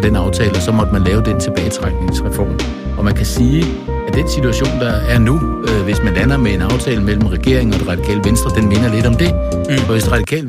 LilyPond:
<<
  \new Staff \with { instrumentName = "Analog synth lead" } { \time 4/4 \key f \dorian \tempo 4 = 117 c''4 ees''8. d''4~ d''16 c''8 bes'8~ | bes'4. r2 bes'8 | c''4 ees''8. d''4~ d''16 c''8 bes'8~ | bes'4. r2 bes'8 |
c''4 ees''8. d''4~ d''16 c''32 d''32 c''16 bes'8 | }
  \new Staff \with { instrumentName = "Synth keys" } { \time 4/4 \key f \dorian <c' f' aes'>4 r4. <c' f' g'>4 r8 | <c' ees' g'>4 r4. <c' ees' g'>4 r8 | <bes ees' f'>4 r4. <bes ees' f'>4 r8 | <c' ees' g'>4 r4. <c' ees' g'>4 r8 |
<c' f' aes'>4 r4. <c' f' aes'>4 r8 | }
  \new Staff \with { instrumentName = "Analog synth pad" } { \time 4/4 \key f \dorian << { f'1 | ees'1~ | ees'1~ | ees'1 |
c'1 | } \\ { <aes c'>1 | <c g bes d''>1 | <f bes>1 | <c g d''>1 |
<f aes>1 | } >> }
  \new Staff \with { instrumentName = "FM bass" } { \clef bass \time 4/4 \key f \dorian f,16 r16 f,16 f,16 f,16 r16 f,16 f,16 f,16 r16 f,16 r16 f,16 r16 f,16 r16 | c,16 r16 c,16 c,16 c,16 r16 c,16 c,16 c,16 r16 c,16 r16 c,16 r16 c,16 r16 | bes,,16 r16 bes,,16 bes,,16 bes,,16 r16 bes,,16 bes,,16 bes,,16 r16 bes,,16 r16 bes,,16 r16 bes,,16 r16 | c,16 r16 c,16 c,16 c,16 r16 c,16 c,16 c,16 r16 c,16 r16 c,16 r16 c,16 r16 |
f,16 r16 f,16 f,16 f,16 r16 f,16 f,16 f,16 r16 f,16 r16 f,16 r16 f,16 r16 | }
  \new DrumStaff \with { instrumentName = "Drums" } \drummode { \time 4/4 bd4 sn8 bd8 bd4 sn8 bd8 | bd4 sn4 bd8 bd8 sn4 | bd4 sn8 bd8 bd4 sn8 bd8 | bd4 sn4 bd8 bd8 sn4 |
<hh bd>8 hh16 hh16 <hh sn>8 <hh bd>16 hh16 <hh bd>8 hh16 hh16 <hh sn>8 <hh bd>16 hh16 | }
>>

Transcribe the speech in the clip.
den aftale, og så måtte man lave den tilbagetrækningsreform. Og man kan sige, at den situation, der er nu, øh, hvis man lander med en aftale mellem regeringen og det radikale venstre, den minder lidt om det. Mm. For hvis det radikale